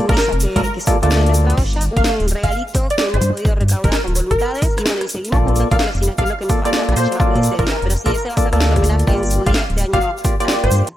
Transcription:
0.09 A#1 A#3 F4 A4 A#4 D5, kick, closed hi-hat, shaker
0.17 A#4, snare, shaker
0.33 F1, closed hi-hat
0.40 open hi-hat, shaker
0.56 A#1 A#3 F4 A4 A#4 D5, kick, closed hi-hat, high conga, shaker
0.64 A#4, shaker
0.79 shaker
0.86 A#3 F4 A4 D5, kick, cross-stick, open hi-hat, shaker
1.02 D2 A#3 F4 A4 D5, closed hi-hat, shaker
1.10 cross-stick, snare, shaker
1.26 closed hi-hat, shaker
1.34 open hi-hat, shaker
1.50 closed hi-hat, shaker
1.58 G1, kick, crash, shaker
1.73 closed hi-hat
1.81 open hi-hat, shaker
1.97 G1 F5, kick, closed hi-hat, shaker
2.04 F5, snare, shaker
2.20 D1, closed hi-hat
2.28 open hi-hat, shaker
2.43 G1 F5, kick, closed hi-hat, shaker
2.51 shaker
2.68 shaker
2.75 kick, open hi-hat, shaker
2.90 D5, closed hi-hat, shaker
2.98 D5, snare, shaker
3.14 G1 C5, cross-stick, closed hi-hat
3.22 G2, open hi-hat, shaker
3.37 closed hi-hat, shaker
3.45 kick, shaker
3.61 G2, closed hi-hat
3.68 open hi-hat, shaker
3.84 G1 A#4, kick, closed hi-hat, shaker
3.92 A#4, snare, shaker
4.07 D1, closed hi-hat
4.15 cross-stick, open hi-hat, shaker
4.31 G1 A#4, kick, closed hi-hat, shaker
4.38 A#4, shaker
4.55 shaker
4.62 kick, open hi-hat, shaker
4.78 cross-stick, closed hi-hat, shaker
4.86 snare, shaker
5.01 cross-stick, closed hi-hat
5.09 open hi-hat, shaker
5.25 closed hi-hat, shaker
5.32 A#1 A#3 F4 A4 D5, kick, shaker
5.48 closed hi-hat
5.55 open hi-hat, shaker
5.71 A#1 A#3 F4 A4 D5 F5, kick, closed hi-hat, shaker
5.79 F5, snare, shaker
5.95 F1, closed hi-hat
6.03 open hi-hat, shaker
6.18 A#1 A#3 F4 A4 D5 F5, kick, closed hi-hat, shaker
6.26 shaker
6.42 shaker
6.49 A#3 F4 A4 D5, kick, open hi-hat, shaker
6.65 A#3 F4 A4 D5, closed hi-hat, shaker
6.73 D5, snare, shaker
6.89 A#1, cross-stick, closed hi-hat
6.96 A#2 C5, open hi-hat, shaker
7.12 closed hi-hat, shaker
7.20 A#3 F4 A4 D5, kick, shaker
7.35 A#2, closed hi-hat
7.43 open hi-hat, shaker
7.59 A#1 A#3 F4 A4 A#4 D5, kick, closed hi-hat, shaker
7.67 A#4, snare, shaker
7.82 F1, closed hi-hat
7.90 cross-stick, open hi-hat, shaker
8.06 A#1 A#3 F4 A4 A#4 D5, kick, closed hi-hat, shaker
8.13 A#4, shaker
8.30 shaker
8.37 A#3 F4 A4 D5, kick, open hi-hat, shaker
8.53 D2 A#3 F4 A4 D5, cross-stick, closed hi-hat, shaker
8.60 snare, shaker
8.76 kick, cross-stick, closed hi-hat, shaker
8.84 open hi-hat, shaker
8.99 closed hi-hat, shaker
9.07 G1 A#3 F4 G4 D5, kick, shaker
9.23 closed hi-hat
9.30 open hi-hat, shaker
9.46 G1 A#3 F4 G4 D5 F5, kick, closed hi-hat, shaker
9.54 F5, snare, shaker
9.70 D1, closed hi-hat
9.78 open hi-hat, shaker
9.93 G1 A#3 F4 G4 D5 F5, kick, closed hi-hat, shaker
10.01 shaker
10.17 shaker
10.24 A#3 F4 G4 D5, kick, open hi-hat, shaker
10.40 A#3 F4 G4 D5, closed hi-hat, shaker
10.48 D5, snare, shaker
10.64 G1 C5, cross-stick, closed hi-hat
10.71 G2, open hi-hat, shaker

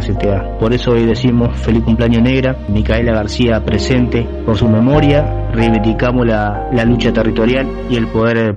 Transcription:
Already playing: G#1 F#3 A#3 C4 D#4 F4 C5 D#5 G#5
0.16 A#4 C5 F5
1.11 C2
2.70 C2
3.02 C#2 D#3 F3 F4
3.64 G3 G#3 D#4
3.69 F4
4.61 G#2 D#5
4.93 G#1 C#4 F4 C5 D#5 G5
5.59 C5 F5 G#5
6.55 A#4 C#5 G5
6.83 G1 F3 G3 A#3 C#4 G4 C#5
6.88 F4
8.14 C#2

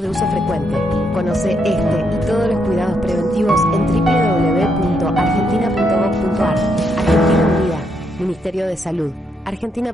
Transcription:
0.09 E2
0.15 G#5
0.32 G#3
0.46 B3
0.61 G#3
0.74 B4 C#5
0.89 G#3
1.03 B3
1.18 A3
1.30 B3 D#5
1.45 G#3
1.58 B4 E5
1.74 G#3
1.85 G#1 D#5
2.01 G#3
2.14 B3
2.29 G#3
2.42 B4
2.55 G#3
2.68 B3
2.81 A3
2.95 B3
3.08 G#3
3.22 B4
3.36 G#3
3.49 A1 C#6
3.65 E3
3.79 C#4
3.92 E3
4.06 A4 F#5
4.21 E3
4.35 C#4
4.49 B3
4.61 A#1 G5
4.76 E3
4.90 C#4
5.03 E3
5.16 B1 F#5
5.33 G#3
5.47 B3
5.64 G#3
5.77 E4 E5
5.94 G#3
6.09 B3
6.25 A3
6.40 B1 D#5
6.59 A3
6.75 B3
6.93 A3
7.07 E1 B1 E3 G#3 B3 E4 E5

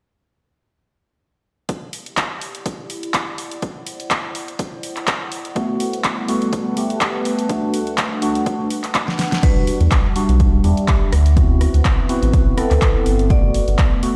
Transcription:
1.69 E4, kick, closed hi-hat
1.81 F#5
1.85 G4
1.93 open hi-hat
2.00 D5
2.06 closed hi-hat
2.17 kick, clap, closed hi-hat
2.42 open hi-hat
2.55 closed hi-hat
2.66 kick, closed hi-hat
2.90 open hi-hat
3.03 closed hi-hat
3.14 kick, clap, closed hi-hat
3.38 open hi-hat
3.51 closed hi-hat
3.61 C5, kick, closed hi-hat
3.87 open hi-hat
4.00 closed hi-hat
4.11 kick, clap, closed hi-hat
4.35 open hi-hat
4.48 closed hi-hat
4.59 kick, closed hi-hat
4.83 open hi-hat
4.97 clap, closed hi-hat
5.07 kick, clap, closed hi-hat
5.32 open hi-hat
5.45 closed hi-hat
5.55 G3 A3 B3 F#4, kick, closed hi-hat
5.69 B4
5.80 open hi-hat
5.93 closed hi-hat
6.04 kick, clap, closed hi-hat
6.19 A5
6.28 A3 B3 F#4, open hi-hat
6.42 closed hi-hat
6.53 kick, closed hi-hat
6.76 A3 B3 G4, open hi-hat
6.90 closed hi-hat
7.01 kick, clap, closed hi-hat
7.25 open hi-hat
7.39 closed hi-hat
7.49 A3 D4 F#4, kick, closed hi-hat
7.74 open hi-hat
7.87 closed hi-hat
7.98 kick, clap, closed hi-hat
8.22 A3 D4 F#4, open hi-hat
8.35 closed hi-hat
8.46 kick, closed hi-hat
8.70 open hi-hat
8.84 clap, closed hi-hat
8.95 kick, clap, closed hi-hat
9.08 snare
9.19 snare, open hi-hat
9.32 snare, closed hi-hat
9.42 G3 D4 F#4 B4, kick, closed hi-hat, crash
9.67 G3 E5, open hi-hat
9.81 E2, closed hi-hat
9.91 kick, clap, closed hi-hat
10.15 G3 D4 F#4, open hi-hat
10.29 B1, closed hi-hat
10.40 kick, closed hi-hat
10.64 E2 G3 D4 G4, open hi-hat
10.77 closed hi-hat
10.88 kick, clap, closed hi-hat
11.13 D2, cross-stick, open hi-hat
11.23 B4, closed hi-hat
11.36 B3 C4 E4 F#4, kick, closed hi-hat
11.61 cross-stick, open hi-hat
11.74 D2, closed hi-hat
11.85 kick, clap, closed hi-hat
12.09 B3 C4 E4 F#4, open hi-hat
12.23 A1, closed hi-hat
12.33 kick, closed hi-hat
12.57 B3 C4 E4 A4, cross-stick, open hi-hat
12.71 D2, clap, open hi-hat
12.82 kick, clap, closed hi-hat
13.06 G1, open hi-hat
13.19 closed hi-hat
13.29 A3 B3 F#4 D5, kick, closed hi-hat
13.38 A4
13.54 open hi-hat
13.68 G1, closed hi-hat
13.79 kick, clap, closed hi-hat
14.02 A3 B3 F#4, open hi-hat

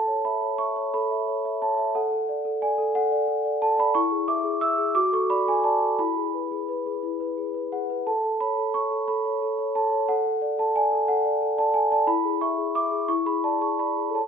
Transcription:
Already playing: A4 A5
0.08 C#5
0.25 E5 B5
0.42 C#5
0.58 E5 C#6
0.76 C#5
0.94 A4 B5
1.11 E5
1.28 C#5
1.45 E5
1.62 C#5 A5
1.78 E5
1.95 A4 F#5
2.11 A4
2.29 D5
2.45 A4
2.62 D5 G#5
2.78 A4
2.95 A4 F#5
3.12 D5
3.28 A4
3.45 D5
3.62 A4 A5
3.78 D5 B5
3.95 E4 C#6
4.11 G#4
4.28 E5 D6
4.44 G#4
4.61 E5 E6
4.78 G#4
4.95 F#4 D6
5.12 A4 C#6
5.30 D5 B5
5.47 A4 G#5
5.64 D5 A5
5.82 A4
5.99 E4 B5
6.17 G#4
6.34 B4
6.51 G#4
6.69 B4
6.86 G#4
7.03 E4
7.20 B4
7.38 G#4
7.54 B4
7.72 G#4 F#5
7.90 B4
8.07 A4 A5
8.24 A4
8.41 C#5 B5
8.57 A4
8.74 C#5 C#6
8.91 A4
9.08 A4 B5
9.25 C#5
9.42 A4
9.59 C#5
9.75 A4 A5
9.92 C#5
10.09 A4 F#5
10.25 A4
10.42 D5
10.58 A4 A5
10.76 D5 G#5
10.92 A4
11.08 A4 F#5
11.25 D5
11.42 A4
11.58 D5 A5
11.74 A4 G#5
11.91 D5 A5
12.07 E4 B5
12.24 G#4
12.41 E5 C#6
12.58 G#4
12.75 E5 D6
12.92 G#4
13.08 E4 C#6
13.26 G#4 B5
13.44 D5 A5
13.61 G#4 C#6
13.79 D5 B5
13.97 G#4
14.10 A4 C#5
14.15 A5

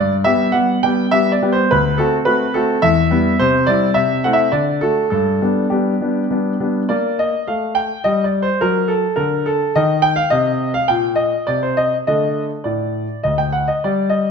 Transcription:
Already playing: G2 D5
0.24 G3 B3 G4 E5
0.52 G3 B3 G4 F#5
0.83 G3 B3 G4 G5
1.11 G3 B3 G4 E5
1.32 D5
1.42 G3 B3 G4
1.52 C5
1.71 D2 B4
1.98 A3 C4 F#4 A4
2.25 A3 C4 F#4 B4
2.54 A3 C4 F#4 A4
2.82 E2 E5
3.10 G3 B3 E4
3.39 C3 C5
3.66 G3 C4 E4 D5
3.94 C3 E5
4.24 A3 C4 E4 F#5
4.33 E5
4.52 D3 D5
4.81 A3 F#4 A4
5.10 G2 A4
5.42 G3 B3 D4
5.70 G3 B3 D4 G4
6.01 G3 B3 D4
6.31 G3 B3 D4
6.60 G3 B3 D4
6.89 A#3 D5
7.19 D#5
7.47 A3 F5
7.75 G5
8.04 G3 D#5
8.24 D5
8.42 C5
8.61 F#3 A#4
8.88 A4
9.16 D3 A#4
9.46 A4
9.75 D#3 D#5
10.02 G5
10.16 F5
10.30 C3 D#5
10.74 F5
10.88 A#2 G5
11.15 D#5
11.47 C3 D5
11.63 C5
11.77 D#5
12.07 D3 A3 A4 D#5
12.64 A2 D5
13.23 D2 D#5
13.38 G5
13.52 F#5
13.68 D#5
13.84 G3 D5
14.09 D#5

